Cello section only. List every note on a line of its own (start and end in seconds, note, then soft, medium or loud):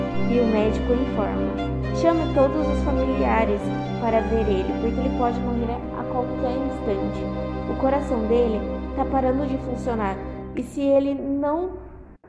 0.13 0.55 C2 soft
0.61 1.04 C2 medium
1.10 1.53 C2 soft
1.58 2.02 C2 medium
2.09 2.53 C2 soft
2.60 3.04 C2 medium
3.10 3.55 C2 soft
3.61 4.08 C2 soft
4.15 4.63 C2 soft
4.70 5.21 C2 soft
5.28 5.81 C2 soft
5.87 10.32 C2 soft